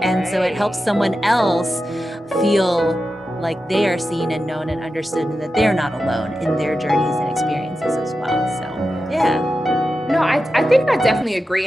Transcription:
0.02 B1 F#5
0.50 B2
0.93 E3 B3 E5
0.97 G#4
1.39 E3 B3 G#4 D#5
1.89 E3
2.31 E3 B3 G#4 C#5
2.78 B1 B4
3.27 B2
3.73 E3 B3 G#4
4.19 E3 B3 G#4
4.65 E3
5.12 E3 B3 G#4
5.54 B1 F#5
6.00 F#2 E5
6.45 D#3 B3 F#4 D#5
6.89 D#3 B3 F#4 G#5
7.36 D#3 F#5
7.82 D#3 B3 F#4 E5
8.28 B1 F#5
8.77 F#2
9.20 D#3 B3 F#4 G#5
9.66 D#3 B3 F#4 F#5
10.09 D#3 E5
10.55 D#3 B3 F#4 D#5
11.00 C#2 F#5

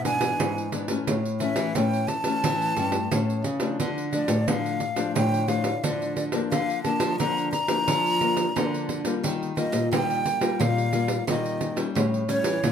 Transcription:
Already playing: G#2 B2
0.05 E3 B3 D4 G#5, pandeiro
0.20 E3 B3 D4, pandeiro
0.40 G#2, pandeiro
0.58 pandeiro
0.72 E3 B3 D4, pandeiro
0.88 E3 A3 C#4, pandeiro
1.07 A2, pandeiro
1.25 pandeiro
1.40 E3 A3 C#4 E5, pandeiro
1.56 E3, pandeiro
1.75 A2 E3 A3 C#4 G5, pandeiro
1.93 pandeiro
2.08 A5, pandeiro
2.24 E3 A3 C#4, pandeiro
2.44 A2 E3, pandeiro
2.62 pandeiro
2.76 G2 E3 A3 C#4, pandeiro
2.92 pandeiro
3.11 A2 E3 A3 C#4, pandeiro
3.30 pandeiro
3.44 C#3, pandeiro
3.60 F3 A3 D4, pandeiro
3.80 D3, pandeiro
3.98 pandeiro
4.12 F3 A3 D4 D5, pandeiro
4.28 A2, pandeiro
4.48 A2 D3 F3 A3 D4 F5, pandeiro
4.66 pandeiro
4.80 pandeiro
4.96 F3 A3 D4, pandeiro
5.15 A2 D3 G5, pandeiro
5.34 pandeiro
5.48 F3 A3 D4 F5, pandeiro
5.64 pandeiro
5.83 A2 D3 F3 A3 D4 D5, pandeiro
6.02 pandeiro
6.16 D5, pandeiro
6.32 F3 A#3 D4, pandeiro
6.51 D3 F5, pandeiro
6.70 pandeiro
6.84 F3 A#3 D4 A5, pandeiro
7.00 F3, pandeiro
7.19 D3 F3 A#3 D4 A#5, pandeiro
7.38 pandeiro
7.52 A#5, pandeiro
7.68 F3 A#3 D4, pandeiro
7.88 D3 F3, pandeiro
8.06 pandeiro
8.21 F3 A#3 D4, pandeiro
8.37 pandeiro
8.56 D3 F3 A#3 D4, pandeiro
8.74 pandeiro
8.89 pandeiro
9.05 G3 A#3 F4, pandeiro
9.23 D#3, pandeiro
9.43 pandeiro
9.57 G3 A#3 F4 D#5, pandeiro
9.72 A#2, pandeiro
9.92 A#2 D#3 G3 A#3 F4 G5, pandeiro
10.10 pandeiro
10.26 pandeiro
10.41 G3 A#3 F4, pandeiro
10.60 A#2 D#3 F5, pandeiro
10.78 pandeiro
10.93 G3 A#3 F4, pandeiro
11.08 pandeiro
11.27 A#2 D#3 G3 A#3 F4 D#5, pandeiro
11.46 pandeiro
11.61 pandeiro
11.76 G3 C#4 E4, pandeiro
11.95 A2, pandeiro
12.14 pandeiro
12.28 G3 C#4 E4 C#5, pandeiro
12.44 E3, pandeiro
12.63 A#2 E3 G3 C#4 E4, pandeiro

